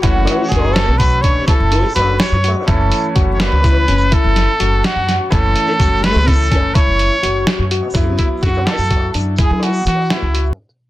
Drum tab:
HH |xxxxxxxxxxx|xxxxxxxxxxx|xxxxxxxxxxx|xxxxxxxxxxx|
SD |--oo-----o-|---o---o-oo|---o-----o-|---o-----o-|
BD |o-o-ooo----|o-o-o-o----|o-o-ooo----|ooo-o-o----|